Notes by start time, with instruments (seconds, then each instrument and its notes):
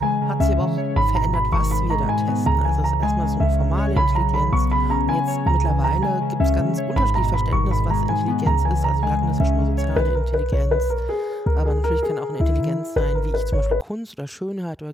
Already playing: synth keys C#3 E3
0.03 synth keys G#3, grand piano G#5
0.21 synth keys C#3
0.40 808-style bass C#2, synth keys C#4, grand piano E5
0.59 synth keys C#3, 808-style bass E3
0.78 synth keys C#5
0.96 808-style bass G#1, synth keys G#2, grand piano B5
1.15 synth keys B2, grand piano A#5
1.34 synth keys G#2, grand piano B5
1.52 808-style bass G#1, synth keys D#3, grand piano C#6
1.71 synth keys G#2, grand piano B5
1.90 synth keys G#3, grand piano A#5
2.09 synth keys G#2, grand piano G#5
2.28 synth keys B3
2.46 808-style bass C#2, synth keys C#3, grand piano A#5
2.65 synth keys E3, grand piano G#5
2.84 synth keys C#3, grand piano A#5
3.03 synth keys G#3, grand piano G#5
3.21 synth keys C#3
3.40 808-style bass C#2, synth keys C#4, grand piano E5
3.59 synth keys C#3
3.78 synth keys C#5
3.96 808-style bass B1, synth keys C#3, grand piano B5
4.15 synth keys F#3, grand piano A#5
4.34 synth keys C#3, grand piano B5
4.52 808-style bass B1, synth keys B3, grand piano C#6
4.71 synth keys C#3, grand piano B5
4.90 808-style bass A#1, synth keys C#4, grand piano A#5
5.00 808-style bass B1
5.09 synth keys C#3, grand piano G#5
5.28 synth keys C#5
5.46 808-style bass C#2, synth keys C#3, grand piano A#5
5.65 synth keys E3, grand piano G#5
5.84 synth keys C#3, grand piano A#5
6.03 synth keys G#3, grand piano G#5
6.21 synth keys C#3
6.40 808-style bass C#2, synth keys C#4, grand piano E5
6.59 synth keys C#3, 808-style bass E3
6.77 synth keys C#5
6.96 808-style bass G#1, synth keys G#2, grand piano B5
7.15 synth keys B2, grand piano A#5
7.34 synth keys G#2, grand piano B5
7.52 808-style bass G#1, synth keys D#3, grand piano C#6
7.71 synth keys G#2, grand piano B5
7.90 synth keys G#3, grand piano A#5
8.09 synth keys G#2, grand piano G#5
8.28 synth keys B3
8.46 808-style bass C#2, synth keys C#3, grand piano A#5
8.65 synth keys E3, grand piano G#5
8.84 synth keys C#3, grand piano A#5
9.03 synth keys G#3, grand piano G#5
9.21 synth keys C#3
9.40 808-style bass C#2, synth keys C#4, grand piano E5
9.59 synth keys C#3
9.78 synth keys C#5
9.96 808-style bass B1, grand piano B4
10.15 grand piano A#4
10.34 grand piano B4
10.52 808-style bass B1, grand piano C#5
10.71 grand piano B4
10.90 808-style bass A#1, grand piano A#4
11.00 808-style bass B1
11.09 grand piano G#4
11.46 808-style bass C#2, grand piano A#4
11.65 grand piano G#4
11.84 grand piano A#4
12.03 grand piano G#4
12.40 808-style bass C#2, grand piano E4
12.59 808-style bass E3
12.96 808-style bass G#1, grand piano B4
13.15 grand piano A#4
13.34 grand piano B4
13.52 808-style bass G#1, grand piano C#5
13.71 grand piano B4